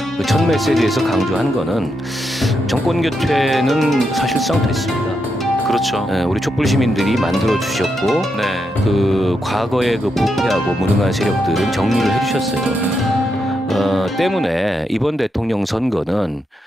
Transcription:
Already playing: cello C2
0.00 oud C#4
0.24 oud C4
0.30 cello C2, riq, frame drum, darbuka dum
0.38 oud E4
0.53 oud F4
0.65 oud E4, riq, darbuka tek, frame drum
0.76 oud F4 G4
0.81 oud F4
0.88 oud F4
0.99 oud E4, riq, darbuka tek, frame drum
1.12 oud E4
1.20 oud F4
1.36 riq, darbuka tek, frame drum
1.54 riq
1.72 riq, darbuka ka
2.07 darbuka ka
2.41 riq, frame drum, darbuka dum
2.76 riq, darbuka tek, frame drum
3.12 oud G4, riq, darbuka tek, frame drum
3.20 oud F4
3.27 oud G4
3.47 riq, darbuka tek, frame drum
3.53 oud G#4
3.65 riq, darbuka ka
3.69 oud A#4
3.81 oud A#4, riq, darbuka tek
3.92 oud G#4, darbuka ka
4.00 oud G4, riq, darbuka tek
4.09 darbuka ka
4.17 riq, darbuka tek
4.27 darbuka ka
4.35 riq, darbuka tek
4.44 darbuka ka
4.53 cello C2, oud F4, riq, darbuka dum, frame drum
4.76 oud E4
4.88 oud F4, riq, darbuka tek, frame drum
5.24 riq, darbuka tek, frame drum
5.40 oud G4
5.59 riq, darbuka tek, frame drum
5.77 riq
5.95 riq, darbuka ka
6.31 darbuka ka
6.65 riq, frame drum, darbuka dum
6.99 oud A#4, riq, darbuka tek, frame drum
7.17 oud C5
7.34 oud C#5, riq, darbuka tek, frame drum
7.48 oud C5
7.62 oud E5
7.70 riq, darbuka tek, frame drum
7.75 oud F5
7.84 oud E5
7.89 riq
7.97 oud F5
8.07 oud C5, riq, darbuka ka
8.23 oud C#5
8.43 oud C5
8.76 cello C2, riq, frame drum, darbuka dum
9.11 darbuka tek, frame drum
9.46 riq, darbuka tek, frame drum
9.82 riq, darbuka tek, frame drum
10.00 riq
10.17 oud G4, darbuka ka
10.27 oud G#4
10.38 oud A#4
10.50 oud C5
10.87 riq, frame drum, darbuka dum
11.21 oud G4, riq, darbuka tek, frame drum
11.56 oud C4 C#4, riq, frame drum
11.60 darbuka tek
11.91 oud C4, riq, frame drum
11.95 darbuka tek
12.00 oud A#3
12.05 oud C4
12.12 riq, darbuka ka
12.30 riq, darbuka tek
12.39 riq, darbuka ka
12.48 riq, darbuka tek
12.56 oud C4, riq, darbuka ka
12.63 oud A#3, riq, darbuka tek
12.73 riq, darbuka ka
12.83 riq, darbuka tek
12.92 oud C#4, riq, darbuka ka
12.98 oud C4, frame drum, darbuka dum
13.34 darbuka tek, frame drum
13.69 oud C#4, darbuka tek, frame drum
14.05 oud C4, darbuka tek, frame drum
14.25 darbuka ka

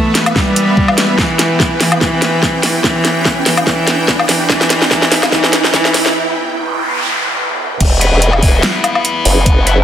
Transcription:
Already playing: supersaw synth E3 B3 B4 E5, cello A3, riser
0.15 snare, closed hi-hat
0.26 closed hi-hat, low woodblock
0.36 cello G3, kick, snare
0.56 closed hi-hat
0.77 kick
0.88 low woodblock
0.98 snare, closed hi-hat
1.18 cello E3, supersaw synth G5, kick, snare
1.39 snare, closed hi-hat
1.60 kick, snare
1.80 cello E3, snare, open hi-hat
1.92 closed hi-hat, low woodblock
2.01 cello E3, kick, snare
2.22 snare, closed hi-hat
2.43 kick, snare
2.63 cello E3, snare, open hi-hat
2.84 cello E3, kick, snare
3.05 snare, closed hi-hat
3.25 kick, snare
3.46 cello E3, snare, open hi-hat
3.57 closed hi-hat, low woodblock
3.67 cello E3, kick, snare
3.87 snare, closed hi-hat
4.08 kick, snare
4.19 low woodblock
4.29 cello E3, snare, open hi-hat
4.49 cello E3, kick, snare
4.61 snare
4.70 snare, closed hi-hat
4.82 snare
4.91 cello E3, kick, snare
5.02 snare
5.12 snare, open hi-hat
5.23 snare, closed hi-hat, low woodblock
5.32 cello E3, kick, snare
5.44 snare
5.53 snare, closed hi-hat
5.64 snare
5.74 cello E3, kick, snare
5.85 snare
5.94 snare, open hi-hat
6.06 snare
6.15 noise sweep
7.81 wobble bass E1, kick, closed hi-hat, crash
8.01 distorted electric guitar B3 E4 B4, closed hi-hat
8.13 wobble bass E1
8.22 closed hi-hat
8.33 low woodblock
8.43 kick, open hi-hat
8.54 wobble bass E1
8.63 snare, clap, closed hi-hat
8.84 closed hi-hat, low woodblock
8.95 low woodblock
9.05 closed hi-hat
9.25 wobble bass F#1, open hi-hat
9.46 kick, closed hi-hat
9.66 distorted electric guitar B3 E4 B4, closed hi-hat

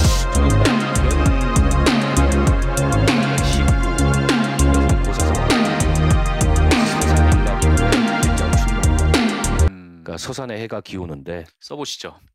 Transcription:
Already playing: analog synth pad C5
0.05 analog synth pad C#3 C#4 F4 D#5, kick, closed hi-hat
0.20 closed hi-hat
0.35 detuned saw bass C#2, closed hi-hat
0.50 detuned saw bass G#1, closed hi-hat
0.65 snare, closed hi-hat
0.80 closed hi-hat
0.95 detuned saw bass C#2, kick, closed hi-hat
1.11 detuned saw bass C#2, closed hi-hat
1.26 kick, closed hi-hat
1.41 closed hi-hat
1.56 detuned saw bass C#2, kick, closed hi-hat
1.71 detuned saw bass C#2, closed hi-hat
1.86 snare, closed hi-hat
2.02 closed hi-hat
2.17 detuned saw bass C#2, closed hi-hat
2.32 detuned saw bass C#2, closed hi-hat
2.47 analog synth pad F5, kick, closed hi-hat
2.62 closed hi-hat
2.77 detuned saw bass C#2, closed hi-hat
2.92 detuned saw bass G#1, closed hi-hat
3.08 snare, closed hi-hat
3.23 closed hi-hat
3.38 detuned saw bass C#2, kick, closed hi-hat
3.53 detuned saw bass C#2, closed hi-hat
3.68 kick, closed hi-hat
3.83 closed hi-hat
3.98 detuned saw bass C#2, closed hi-hat
4.14 detuned saw bass C#2, closed hi-hat
4.29 snare, closed hi-hat
4.44 closed hi-hat
4.59 detuned saw bass C#2, closed hi-hat
4.74 detuned saw bass C#2, closed hi-hat
4.89 analog synth pad D#3 A#3 G4 D#5, kick, closed hi-hat
5.05 closed hi-hat
5.20 detuned saw bass D#2, closed hi-hat
5.35 detuned saw bass D#1, closed hi-hat
5.50 snare, closed hi-hat
5.65 closed hi-hat
5.80 detuned saw bass D#2, kick, closed hi-hat
5.95 detuned saw bass D#2, closed hi-hat
6.11 kick, closed hi-hat
6.26 closed hi-hat
6.41 detuned saw bass D#2, kick, closed hi-hat
6.56 detuned saw bass D#2, closed hi-hat
6.71 snare, closed hi-hat
6.86 closed hi-hat
7.01 detuned saw bass D#2, closed hi-hat
7.17 detuned saw bass D#2, closed hi-hat
7.32 analog synth pad F5, kick, closed hi-hat
7.47 closed hi-hat
7.62 detuned saw bass D#2, closed hi-hat
7.77 detuned saw bass D#1, closed hi-hat
7.92 snare, closed hi-hat
8.08 closed hi-hat
8.23 detuned saw bass D#2, kick, closed hi-hat
8.38 detuned saw bass D#2, closed hi-hat
8.53 kick, closed hi-hat
8.68 closed hi-hat
8.83 detuned saw bass D#2, kick, closed hi-hat
8.99 detuned saw bass D#2, closed hi-hat
9.14 snare, closed hi-hat
9.29 closed hi-hat
9.44 detuned saw bass D#1, closed hi-hat
9.59 detuned saw bass D#2, closed hi-hat

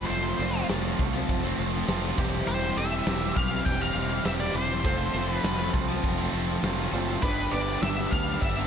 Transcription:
Already playing: distorted electric guitar F3 A3, tonewheel organ F3 C4 A4, overdriven electric guitar A3 C4 F4, upright piano C4 F4 A4
0.07 fingered electric bass F1, overdriven electric guitar F3 A3, lead electric guitar C5, ride, tambourine
0.12 overdriven electric guitar C4 F4
0.39 fingered electric bass F1, overdriven electric guitar F3 A3 C4 F4, upright piano C4 F4 A4 D5, ride, tambourine
0.55 overdriven electric guitar A3 C4 F4
0.69 fingered electric bass F1, overdriven electric guitar F3 A3 C4 F4, snare, ride, tambourine
0.84 overdriven electric guitar A3 C4 F4
0.99 fingered electric bass C2, overdriven electric guitar F3 A3 C4 F4, muted overdriven electric guitar stroke, kick, ride, tambourine
1.13 overdriven electric guitar A3 C4 F4, muted overdriven electric guitar stroke
1.29 fingered electric bass F1, kick, ride, tambourine
1.43 overdriven electric guitar A3 C4 F4
1.58 fingered electric bass F1, overdriven electric guitar F3 A3 C4 F4, upright piano F5, ride, tambourine
1.73 overdriven electric guitar A3 C4 F4, upright piano G5, muted overdriven electric guitar stroke
1.88 fingered electric bass F1, overdriven electric guitar F3 A3 C4 F4, upright piano A5, snare, ride, tambourine
2.03 overdriven electric guitar A3 C4 F4
2.18 fingered electric bass E1, tonewheel organ E3 C4 G4, overdriven electric guitar E3 G3 C4 G4, upright piano C4 E4 G4 C5 C6, kick, ride, tambourine
2.47 fingered electric bass E1, overdriven electric guitar E3 G3 C4 G4, lead electric guitar C5, ride, tambourine
2.77 fingered electric bass E1, overdriven electric guitar E3 G3 C4 G4, upright piano E3 C4 G4 A4, lead electric guitar E5, ride, tambourine
2.91 overdriven electric guitar G3 C4 G4
3.07 fingered electric bass E1, overdriven electric guitar E3 G3 C4 G4, snare, ride, tambourine
3.22 overdriven electric guitar G3 C4 G4
3.36 fingered electric bass B1, overdriven electric guitar E3 G3 C4 G4, lead electric guitar F5, muted overdriven electric guitar stroke, kick, ride, tambourine
3.51 overdriven electric guitar G3 C4 G4, muted overdriven electric guitar stroke
3.65 fingered electric bass E1, lead electric guitar G5, kick, ride, tambourine
3.81 overdriven electric guitar G3 C4 G4, lead electric guitar F5
3.95 fingered electric bass E1, overdriven electric guitar E3 G3 C4 G4, ride, tambourine
4.10 overdriven electric guitar G3 C4 G4, muted overdriven electric guitar stroke
4.25 fingered electric bass E1, overdriven electric guitar E3 G3 C4 G4, lead electric guitar E5, snare, ride, tambourine
4.40 overdriven electric guitar G3 C4 G4, lead electric guitar D5
4.54 fingered electric bass E1, overdriven electric guitar E3 G3 C4 G4, upright piano C4 E4 G4 C5, lead electric guitar C5, ride, tambourine
4.70 snare
4.84 fingered electric bass F1, overdriven electric guitar F3 A3 C4 F4, tonewheel organ F3 C4 A4, upright piano C4 F4 A4 C5, distorted electric guitar A4, kick, ride, tambourine
5.14 fingered electric bass F1, overdriven electric guitar F3 A3 C4 F4, upright piano C4 F4 A4 C5, ride, tambourine
5.30 overdriven electric guitar A3 C4 F4, lead electric guitar B4
5.44 fingered electric bass F1, overdriven electric guitar F3 A3 C4 F4, snare, ride, tambourine
5.58 overdriven electric guitar A3 C4 F4
5.73 fingered electric bass C2, overdriven electric guitar F3 A3 C4 F4, upright piano C6, muted overdriven electric guitar stroke, kick, ride, tambourine
5.89 overdriven electric guitar A3 C4 F4, muted overdriven electric guitar stroke
6.03 fingered electric bass F1, upright piano A5, kick, ride, tambourine
6.18 overdriven electric guitar A3 C4 F4, upright piano A5
6.33 fingered electric bass F1, overdriven electric guitar F3 A3 C4 F4, upright piano G5, ride, tambourine
6.48 overdriven electric guitar A3 C4 F4, muted overdriven electric guitar stroke
6.63 fingered electric bass F1, overdriven electric guitar F3 A3 C4 F4, upright piano F5, snare, ride, tambourine
6.78 overdriven electric guitar A3 C4 F4, upright piano F5
6.91 fingered electric bass F#1, overdriven electric guitar F3 A3, upright piano C4 F4 A4 C5 D5, distorted electric guitar F4 A4, ride, tambourine
6.95 overdriven electric guitar C4 F4
7.09 snare
7.22 fingered electric bass G1, distorted electric guitar G2 D3, overdriven electric guitar G3 B3 D4 G4, tonewheel organ G#3 D#4 C5, upright piano B3 D4 G4 B4, lead electric guitar B4, kick, tambourine, crash
7.42 tonewheel organ G3 D4 B4
7.51 fingered electric bass G1, overdriven electric guitar G3 B3 D4, upright piano B3 D4 G4 B4, lead electric guitar D5, ride
7.56 overdriven electric guitar G4
7.67 overdriven electric guitar B3 D4 G4
7.82 fingered electric bass G1, overdriven electric guitar G3 B3 D4 G4, lead electric guitar E5, snare, ride, tambourine
7.98 overdriven electric guitar B3 D4 G4
8.11 fingered electric bass D2, overdriven electric guitar G3 B3 D4 G4, lead electric guitar F5, muted overdriven electric guitar stroke, kick, ride, tambourine
8.28 overdriven electric guitar B3 D4 G4, muted overdriven electric guitar stroke
8.42 fingered electric bass G1, lead electric guitar E5, kick, ride, tambourine
8.57 overdriven electric guitar B3 D4 G4

